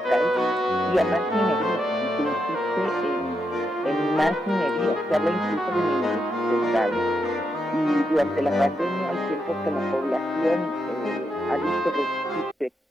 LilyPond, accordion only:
\new Staff \with { instrumentName = "Accordion" } { \clef bass \time 2/4 \key ees \minor \tempo 4 = 96 << { r8 <fis b dis'>8 r8 <fis b dis'>8 | r8 <f a c'>8 r8 <f a c'>8 | r8 <f bes d'>8 r8 <f bes d'>8 | r8 <g bes ees'>8 r8 <g bes ees'>8 |
r8 <aes ces' ees'>8 r8 <aes ces' ees'>8 | r8 <f bes d'>8 r8 <f bes d'>8 | r8 <ges bes ees'>8 r8 <g b d'>8 | \key c \minor r8 <g c' ees'>8 r8 <g c' ees'>8 |
r8 <aes c' ees'>8 r8 <aes c' ees'>8 | r8 <aes c' f'>8 r8 <aes c' f'>8 | } \\ { b,4 fis,4 | a,4 a,4 | bes,4 f,4 | ees4 bes,4 |
aes,4 aes,4 | bes,4 f,4 | ees4 g,4 | c4 g,4 |
c4 c4 | f,4 c4 | } >> }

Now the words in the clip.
cae y a más minería y se insiste en en más minería se habla incluso de minería sustentable y durante la pandemia al tiempo que la población eh, ha visto reducirse